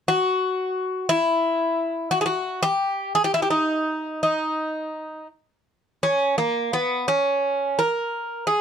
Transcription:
0.08 F#4
1.09 E4
2.11 F#4
2.21 G#4
2.26 F#4
2.63 G4
3.15 G#4
3.24 G4
3.34 E4
3.42 G4
3.50 D#4
4.23 D#4
6.03 C#4
6.38 A#3
6.73 B3
7.08 C#4
7.79 A#4
8.47 G#4

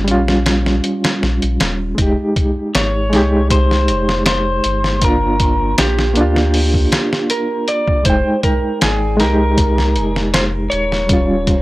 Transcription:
Already playing: G1 G3 C#4 F4
0.05 A#1 G3 C#4, closed hi-hat
0.11 F4
0.28 snare
0.46 snare, closed hi-hat
0.66 snare
0.84 closed hi-hat
1.04 snare, closed hi-hat
1.23 A#1, snare
1.42 A#1, closed hi-hat
1.60 D#1, snare, closed hi-hat
1.95 F1 G#3 D#4, kick, closed hi-hat
2.02 G4
2.36 kick, closed hi-hat
2.75 G#1 C#5, snare, closed hi-hat
3.09 C2 G#3 D#4, snare, closed hi-hat
3.16 G4
3.50 C5, kick, closed hi-hat
3.71 snare
3.88 F1, closed hi-hat
4.09 snare
4.26 C5, snare, closed hi-hat
4.64 G1, closed hi-hat
4.84 snare
4.99 A#3 D4, kick, closed hi-hat
5.04 F4 A#4
5.40 kick, closed hi-hat
5.78 A#1 G4, snare, closed hi-hat
5.99 snare
6.14 D2 A#3 D4, closed hi-hat
6.21 F4
6.36 snare
6.54 open hi-hat
6.74 kick
6.92 snare, closed hi-hat
7.13 snare
7.30 A#4, closed hi-hat
7.68 D5, closed hi-hat
7.88 kick
8.03 F1 G#3 D#4 C5, kick, closed hi-hat
8.10 G5
8.43 A#4, kick, closed hi-hat
8.81 G#1 G#4, snare, closed hi-hat
9.17 C2 G#3 D#4 A#4, snare, closed hi-hat
9.23 G4
9.58 kick, closed hi-hat
9.78 snare
9.96 F1, closed hi-hat
10.16 snare
10.34 C5, snare, closed hi-hat
10.70 D#1 C#5, closed hi-hat
10.92 snare
11.07 G3 C#4, kick, closed hi-hat
11.13 F4
11.47 kick, closed hi-hat

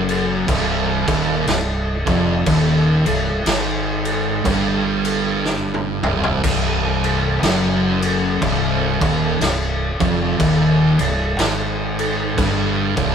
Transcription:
Already playing: F#1 F#2
0.09 crash
0.48 C1 C2, kick, crash
1.08 D#1 D#2, kick, crash
1.47 C1 C2, snare, crash
2.07 F1 F2, kick, crash
2.46 D#1 D#2, kick, crash
3.06 C1 C2, crash
3.46 G#1 G#2, snare, crash
4.05 crash
4.45 G1 G2, kick, crash
5.05 crash
5.45 snare
5.74 high tom
6.03 C1 C2, mid tom
6.24 floor tom
6.44 C1 C2, kick, crash
7.04 crash
7.43 F#1 F#2, snare, crash
8.02 crash
8.41 C1 C2, kick, crash
9.01 D#1 D#2, kick, crash
9.40 C1 C2, snare, crash
10.00 F1 F2, kick, crash
10.39 D#1 D#2, kick, crash
10.99 C1 C2, crash
11.39 G#1 G#2, snare, crash
11.99 crash
12.38 G1 G2, kick, crash
12.97 C1 C2, kick, crash

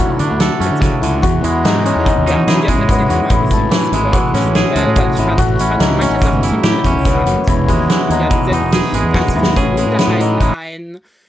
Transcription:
Already playing: D3 F#3 B3 C#4 D4 E4 F#4 A4
0.00 A2
0.19 D3 D4, closed hi-hat
0.31 D2
0.40 A4, snare, closed hi-hat
0.59 F#2 C#4 A4, closed hi-hat
0.71 D3
0.80 C#3 F#4, kick, snare, closed hi-hat
1.02 C#2 D3 E4, closed hi-hat
1.22 E2 F#4, kick, closed hi-hat
1.44 E2 G#3 E4, closed hi-hat
1.64 G#2 E3 D#4, snare, closed hi-hat
1.85 G#3 C#4, closed hi-hat
1.96 E2
2.05 B2 D#4, kick, closed hi-hat
2.17 D#2
2.26 D#4, closed hi-hat
2.37 E3
2.47 E3 E4 G#4, snare, closed hi-hat
2.68 B1 G#3 C#4, kick, closed hi-hat
2.78 G#2
2.88 F#2 B3, kick, closed hi-hat
3.09 E2 G#2 F#4, closed hi-hat
3.30 A1 A2 E4, kick, closed hi-hat
3.50 G#1 A4, kick, closed hi-hat
3.71 E3, snare, closed hi-hat
3.92 G#1 G#3 E4, closed hi-hat
4.12 E3 F#4, kick, closed hi-hat
4.33 A2 C#4, snare, closed hi-hat
4.44 A1
4.55 G#4, snare, closed hi-hat
4.75 C#2 G#3 A4, closed hi-hat
4.87 A2
4.96 A2 F#4, kick, closed hi-hat
5.17 G#1 G#3 E4, closed hi-hat
5.38 A1 A2 F#4, kick, closed hi-hat
5.59 A1 C#4 E4, closed hi-hat
5.79 C#2 E3 D#4, snare, closed hi-hat
6.01 C#4, snare, closed hi-hat
6.10 A1
6.22 E3, kick, closed hi-hat
6.31 G1
6.43 E4, closed hi-hat
6.52 A2
6.63 A2 E4 G4, snare, closed hi-hat
6.84 E2 C#4, kick, closed hi-hat
6.93 C#2
7.04 G2 B3, kick, snare, closed hi-hat
7.25 F#1 F#2 F#4, closed hi-hat
7.47 E1 E2 E4, kick, closed hi-hat
7.68 D#2 G#3 G#4, kick, closed hi-hat
7.89 E3, snare, closed hi-hat
8.10 D#2 G#3 D#4, closed hi-hat
8.30 B2 E4, kick, closed hi-hat
8.51 E2 B3 D#4, closed hi-hat
8.62 E1
8.72 G#4, snare, closed hi-hat
8.93 G#1 G#3 G#4, closed hi-hat
9.03 E2
9.14 F#2 F#4, kick, snare
9.28 kick
9.35 D#2 G#2 E4
9.43 snare
9.56 A1 A2 C#4 G#4, kick, closed hi-hat
9.77 G#3, closed hi-hat
9.86 A2
9.99 B3 E4, snare, closed hi-hat
10.07 A2
10.20 E3 D#4, closed hi-hat
10.40 A1 G#3 E4, kick, closed hi-hat

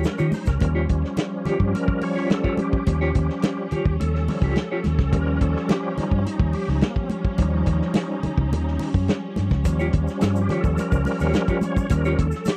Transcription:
Already playing: F3 G3 C#4
0.04 C#4 A#4, muted clean electric guitar stroke, snare, high conga, shaker
0.18 D#3 F4 G4 C#5 D#5, closed hi-hat, shaker
0.32 D#4 C5, muted clean electric guitar stroke, snare, open hi-hat, high conga, shaker
0.45 C#2 C#4 A#4, muted clean electric guitar stroke, kick, snare, closed hi-hat, high conga, shaker
0.60 D#2 F3 G3 C#4, muted clean electric guitar stroke, kick, closed hi-hat, muted conga
0.75 F4 G4 C#5
0.88 D#2, muted clean electric guitar stroke, kick, closed hi-hat
1.02 muted clean electric guitar stroke, snare
1.17 muted clean electric guitar stroke, snare, closed hi-hat, high conga
1.45 F4 G4 C#5, muted fingered electric bass stroke, snare, closed hi-hat, low conga
1.60 G2, kick
1.74 A#4, muted clean electric guitar stroke, closed hi-hat, muted conga
1.88 muted clean electric guitar stroke, kick
2.01 C#5, open hi-hat, muted conga
2.16 F4 G4 C#5, snare
2.30 A4, muted clean electric guitar stroke, snare, closed hi-hat, high conga
2.44 F4 G4 C#5, kick
2.57 G4, muted clean electric guitar stroke, closed hi-hat, high conga
2.72 muted clean electric guitar stroke, kick
2.87 D#2 F3 G3 C#4, muted clean electric guitar stroke, kick, closed hi-hat, muted conga
3.01 F4 G4 C#5
3.15 D#2, muted clean electric guitar stroke, kick, closed hi-hat, muted conga
3.30 muted clean electric guitar stroke, snare
3.42 muted clean electric guitar stroke, snare, closed hi-hat, high conga
3.71 F4 G4 C#5, muted fingered electric bass stroke, closed hi-hat, low conga
3.85 D#2, muted clean electric guitar stroke, kick
4.00 D#2 A4, muted clean electric guitar stroke, closed hi-hat, muted conga
4.15 muted clean electric guitar stroke, snare
4.28 F3 G3 C#4, snare, open hi-hat, muted conga, low conga
4.42 C#2 F4 G4 C#5, kick
4.56 muted clean electric guitar stroke, snare, closed hi-hat, high conga
4.71 F4 G4 C#5
4.84 D#2, muted clean electric guitar stroke, snare, closed hi-hat, high conga
4.99 C#2, muted clean electric guitar stroke, kick, snare
5.12 D#2 F3 G3 C#4 A#4, kick, closed hi-hat, muted conga
5.41 D#2 A4, kick, closed hi-hat, muted conga
5.57 snare
5.69 G4, snare, closed hi-hat, high conga
5.96 F3 G3 C#4 D#4, muted fingered electric bass stroke, snare, closed hi-hat, low conga
6.11 G2 C#4, kick
6.25 D#4, closed hi-hat, muted conga
6.39 D#2, kick
6.53 G4, open hi-hat, muted conga
6.68 C#2 D#4, snare
6.81 A#3, snare, closed hi-hat, high conga
6.96 kick
7.04 C4
7.10 C#4, closed hi-hat, high conga
7.25 kick
7.38 D#2 F3 G3 C#4 D#4, kick, closed hi-hat, muted conga
7.54 D#4
7.66 D#2, kick, closed hi-hat, muted conga
7.82 snare
7.94 snare, closed hi-hat, high conga
8.23 muted fingered electric bass stroke, closed hi-hat, low conga
8.38 C#2, kick
8.53 D#2, closed hi-hat, muted conga, low conga
8.68 snare
8.79 snare, open hi-hat, muted conga, low conga
8.94 F#2, kick
9.08 snare, closed hi-hat, high conga
9.36 G2, snare, closed hi-hat, high conga
9.50 C#2, kick, snare, high conga
9.64 D#2 F3 G3 C#4, muted clean electric guitar stroke, kick, closed hi-hat, muted conga, shaker
9.79 F4 G4 C#5, shaker
9.93 D#2, kick, closed hi-hat, muted conga
10.06 muted clean electric guitar stroke, snare, shaker
10.21 G2 A4, muted clean electric guitar stroke, snare, closed hi-hat, high conga, shaker
10.36 shaker
10.41 G4
10.49 F4 G4 C#5, snare, closed hi-hat, low conga
10.60 A4, kick, shaker
10.64 D#2
10.78 A#4, muted clean electric guitar stroke, closed hi-hat, muted conga, shaker
10.92 C#2, muted clean electric guitar stroke, kick, shaker
11.05 open hi-hat, muted conga, shaker
11.20 D#2 F4 G4 C#5, snare, shaker
11.34 muted clean electric guitar stroke, snare, closed hi-hat, high conga, shaker
11.48 F4 G4 C#5, kick, shaker
11.61 C#5, closed hi-hat, high conga, shaker
11.76 muted clean electric guitar stroke, kick, shaker
11.90 D#2 F3 G3 C#4 A#4, muted clean electric guitar stroke, kick, closed hi-hat, muted conga, shaker
12.05 F4 G4 C#5, shaker
12.18 D#2 A4, muted clean electric guitar stroke, kick, closed hi-hat
12.32 muted clean electric guitar stroke, snare, shaker
12.45 G4, muted clean electric guitar stroke, snare, closed hi-hat, high conga, shaker

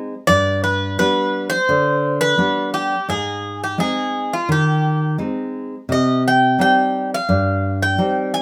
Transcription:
Already playing: G#3 C4 D#4
0.27 G2 D5
0.64 B4
0.98 G3 B3 D4 B4
1.50 C5
1.69 D3
2.21 B4
2.38 G3 B3 D4
2.74 G4
3.09 G#2 G#4
3.64 G4
3.78 G#3 C4 D#4 G#4
4.33 F4
4.49 D#3 G4
5.18 G#3 C4 D#4
5.89 C3 D#5
6.28 G5
6.58 G3 C4 D#4 G5
7.14 F5
7.29 G2
7.83 G5
7.98 G3 C4 D#4
8.34 G#5

